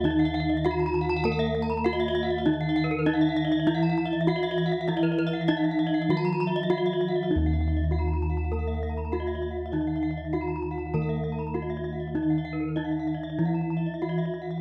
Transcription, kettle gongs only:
<<
  \new Staff \with { instrumentName = "Kettle gongs" } { \time 4/4 \tempo 4 = 99 << { r4 fes'8 r4. fes'8 r8 | r4 fes'8 r4. fes'8 r8 | r4 fes'8 r4. fes'8 r8 | r4 fes'8 r4. fes'8 r8 |
r4 fes'8 r4. fes'8 r8 | r4 fes'8 r4. fes'8 r8 | } \\ { ees'2. r4 | ees'2. r4 | fes'2. r4 | ees'2. r4 |
ees'2. r4 | ees'2. r4 | } >> }
  \new Staff \with { instrumentName = "Kettle gongs" } { \clef bass \time 4/4 << { r2 ees2~ | ees4 r4 fes2~ | fes4 r4 ees2~ | ees4 r2. |
r2 ees2~ | ees4 r4 fes2 | } \\ { ees,2 r2 | r1 | r1 | ees,1~ |
ees,2 r2 | r1 | } >> }
>>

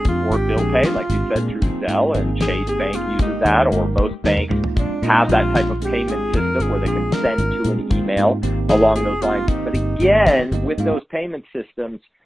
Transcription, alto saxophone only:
\new Staff \with { instrumentName = "Alto saxophone" } { \time 6/8 \key aes \lydian \tempo 4. = 76 f'8 g'8 aes'8 f'4 r8 | r4. aes'8 aes'8 f'8 | ees'4 r2 | d'8 ees'8 f'4 g'8 aes'8 |
bes'8 aes'8 aes'8 bes'4 r8 | r4. aes'8 aes'8 f'8 | ees'4 r2 | }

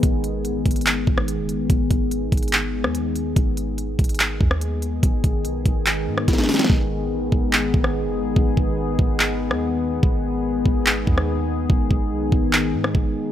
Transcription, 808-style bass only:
\new Staff \with { instrumentName = "808-style bass" } { \clef bass \time 4/4 \key gis \minor \tempo 4 = 144 gis,,4 a,,8 gis,,4 gis,,8. fis,,16. gis,,16. | gis,,8 gis,,4 gis,,4~ gis,,16 dis,4~ dis,16 | gis,,4. gis,,4 dis,4. | gis,,8 gis,,8 b,,8 gis,,4 gis,8 gis,,8 r8 |
gis,,4 a,,8 gis,,4 gis,,8. fis,,16. gis,,16. | gis,,8 gis,,4 gis,,4~ gis,,16 dis,4~ dis,16 | gis,,4. gis,,4 dis,4. | gis,,8 gis,,8 b,,8 gis,,4 gis,8 gis,,8 r8 | }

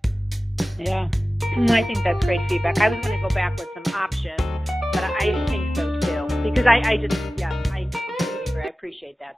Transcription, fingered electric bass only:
\new Staff \with { instrumentName = "Fingered electric bass" } { \clef bass \time 4/4 \key g \minor \tempo 4 = 110 g,,4. g,,8 g,,4. g,,8 | g,,4. g,,8 g,,8 r4 c,16 r16 | d,4. d,8 d,4. d,8 | c,4. c,8 c,8 r4 c,16 r16 | }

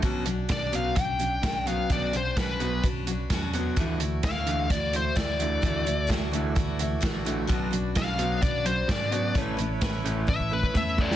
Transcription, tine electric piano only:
\new Staff \with { instrumentName = "Tine electric piano" } { \clef bass \time 4/4 \key d \major \tempo 4 = 129 b,,8 b,,8 r8 b,,8 b,,4 b,,4 | b,,8 b,,8 b,,8 b,,8 b,,4 e,4 | d,8 d,8 d,8 d,8 d,4 d,4 | d,8 d,8 r8 d,8 d,4 bes,,4 |
b,,8 b,,8 r8 b,,8 b,,4 gis,4 | a,,8 a,,8 a,,8 a,,8 a,,4 e,4 | }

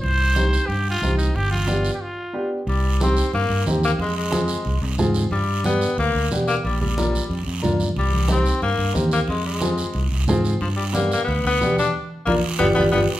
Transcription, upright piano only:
\new Staff \with { instrumentName = "Upright piano" } { \time 4/4 \key g \phrygian \tempo 4 = 182 r4 <c' ees' g'>8 r4. <c' ees' g'>8 r8 | r4 <b d' g'>8 r4. <b d' g'>8 r8 | \key c \minor r4 <c' ees' g'>8 r4. <c' ees' g'>8 r8 | r4 <c' f' aes'>8 r4. <c' f' aes'>8 r8 |
r4 <b d' g'>8 r4. <b d' g'>8 r8 | r4 <bes d' f'>8 r4. <bes d' f'>8 r8 | r4 <c' ees' g'>8 r4. <c' ees' g'>8 r8 | r4 <c' f' aes'>8 r4. <c' f' aes'>8 r8 |
r4 <b d' g'>8 r4. <b d' g'>8 r8 | r4 <bes d' f'>8 r8 <d' f' g'>8 <d' f' g'>8 <d' f' g'>8 r8 | }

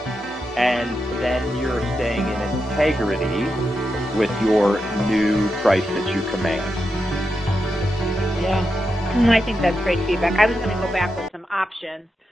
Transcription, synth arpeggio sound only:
\new Staff \with { instrumentName = "Synth arpeggio sound" } { \clef bass \time 4/4 \key c \lydian \tempo 4 = 85 c8 c,16 r16 c,8 c,16 r16 c,16 r16 b,8 g16 r16 c8 | c,16 r16 c,8 c,16 r16 c,16 r16 b,8 g16 r16 c8 c,16 r16 | g,8 g,16 r16 g,16 r16 fis,8 d16 r16 g,8 g,16 r16 g,8 | g,16 r16 g,16 r16 fis,8 d16 r16 g,8 g,16 r16 g,8 g,16 r16 | }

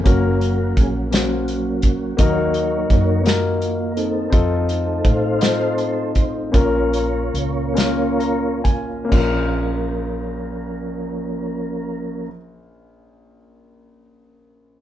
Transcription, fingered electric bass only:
\new Staff \with { instrumentName = "Fingered electric bass" } { \clef bass \time 6/8 \key bes \minor \tempo 4. = 51 ges,,4 bes,,2 | ees,4 ges,2 | f,4 a,2 | bes,,4 des,2 |
bes,,2.~ | bes,,2. | }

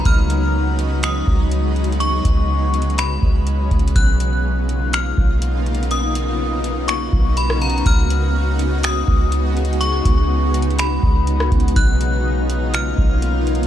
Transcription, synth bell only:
\new Staff \with { instrumentName = "Synth bell" } { \time 4/4 \key b \lydian \tempo 4 = 123 eis'''2 dis'''4 r4 | cis'''2 b''2 | fis'''2 eis'''4 r4 | dis'''2 cis'''4 b''8 ais''8 |
eis'''2 dis'''4 r4 | cis'''2 b''2 | fis'''2 eis'''4 r4 | }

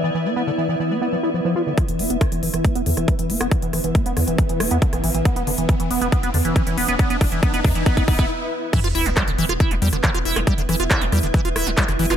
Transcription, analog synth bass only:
\new Staff \with { instrumentName = "Analog synth bass" } { \clef bass \time 4/4 \key c \major \tempo 4 = 138 r1 | r16 e,,16 e,,16 e,,16 r16 e,,16 e,,16 e,,16 r16 e,,16 e,16 e,,16 r16 e,,16 e,,16 e,,16 | r16 e,,16 e,,16 e,,16 r16 e,,16 e,16 e,,16 r16 e,,16 e,,16 e,16 r16 a,,16 a,,16 a,,16 | r16 e,,16 e,,16 e,,16 r16 e,,16 e,,16 e,,16 r16 e,,16 e,16 e,,16 r16 e,,16 e,,16 e,,16 |
r16 e,,16 e,,16 e,,16 r16 e,,16 e,16 e,,16 r16 e,,16 d,,16 d,,16 r4 | r16 e,,16 e,,16 e,,16 r16 e,,16 e,,16 e,,16 r16 e,,16 e,16 e,,16 r16 e,,16 e,,16 e,,16 | r16 e,,16 e,,16 e,,16 r16 e,,16 e,16 e,,16 r16 e,,16 d,,16 d,,16 r16 f,,16 f,,16 f,,16 | }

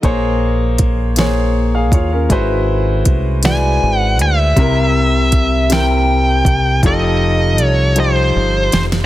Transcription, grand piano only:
\new Staff \with { instrumentName = "Grand piano" } { \time 6/8 \key bes \dorian \tempo 4. = 53 << { r2 r16 <aes' f''>16 <f' des''>16 <des' bes'>16~ | <des' bes'>16 r2 r8. | r2. | r2. | } \\ { <bes aes' c'' des''>4~ <bes aes' c'' des''>16 r16 <bes aes' c'' des''>4~ <bes aes' c'' des''>16 r16 | <aes e' ges' b' c''>4~ <aes e' ges' b' c''>16 r16 <aes e' ges' b' d''>4~ <aes e' ges' b' d''>16 r16 | <c c' e' bes'>4~ <c c' e' bes'>16 r16 <c c' e' bes'>4~ <c c' e' bes'>16 r16 | <f ees' g' a'>4~ <f ees' g' a'>16 r16 <f ees' g' c''>4~ <f ees' g' c''>16 r16 | } >> }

